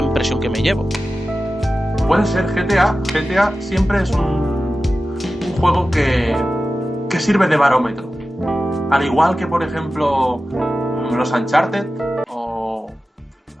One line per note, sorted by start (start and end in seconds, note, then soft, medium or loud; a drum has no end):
0.00 0.52 F1 medium
0.00 1.93 A3 medium
0.00 1.95 C4 medium
0.00 1.96 E4 medium
0.00 1.98 G4 medium
0.00 2.01 A4 soft
0.55 1.29 G1 medium
0.55 closed hi-hat medium
0.91 finger snap loud
0.91 closed hi-hat medium
1.28 1.61 A1 medium
1.28 1.61 E5 medium
1.63 1.96 G#1 medium
1.63 1.97 G5 medium
1.63 kick medium
1.63 closed hi-hat medium
1.94 4.07 A3 medium
1.94 4.08 C4 medium
1.94 closed hi-hat medium
1.99 2.67 A1 medium
1.99 4.10 E4 medium
1.99 kick medium
2.04 4.12 G4 medium
2.70 3.74 C2 medium
2.70 closed hi-hat medium
3.05 finger snap loud
3.05 closed hi-hat medium
3.77 4.10 B1 medium
3.77 kick medium
3.77 closed hi-hat medium
4.09 6.21 A#3 medium
4.09 6.23 D4 medium
4.09 closed hi-hat medium
4.13 4.85 C2 medium
4.13 6.25 F4 medium
4.13 kick loud
4.19 6.26 G4 medium
4.84 5.52 D2 medium
4.84 kick medium
4.84 closed hi-hat medium
5.20 snare medium
5.20 closed hi-hat medium
5.42 snare soft
5.57 5.95 E2 loud
5.57 high tom medium
5.74 mid tom medium
5.93 6.25 B1 medium
5.93 closed hi-hat medium
5.93 mid tom medium
6.10 floor tom medium
6.24 8.36 C3 medium
6.24 8.37 A#3 medium
6.29 8.38 D4 medium
6.29 8.40 E4 medium
6.34 8.41 A4 medium
8.38 10.50 F2 medium
8.38 10.52 A3 medium
8.43 10.53 C4 medium
8.43 10.54 E4 medium
8.48 10.55 G4 medium
10.52 12.24 C3 medium
10.52 12.24 A#3 medium
10.57 12.24 D4 medium
10.57 11.98 E4 medium
10.61 11.99 A4 medium
12.00 12.17 A#4 medium
12.00 12.16 E5 medium
12.18 12.24 A4 medium
12.18 12.24 D5 medium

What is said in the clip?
impresión que me llevo. Puede ser. GTA, GTA siempre es un, un juego que, que sirve de barómetro. Al igual que, por ejemplo, los Uncharted o